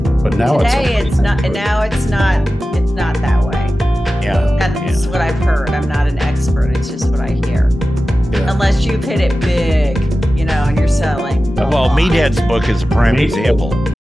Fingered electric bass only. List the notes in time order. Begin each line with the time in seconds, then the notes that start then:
0.05 C2
0.85 C2
1.12 C2
1.93 F1
2.19 G1
3.00 A#1
3.53 G1
3.80 A#1
4.07 A#1
4.34 G1
5.14 A#1
5.68 D2
5.94 A#1
6.21 C2
7.28 A#1
7.82 C2
8.09 A#1
8.36 C2
8.62 C2
9.42 A#1
9.96 G1
10.23 C2
10.50 G1
10.77 G1
11.57 A#1
12.11 G1
12.37 A#1
12.64 A#1
12.91 G1
13.71 A#1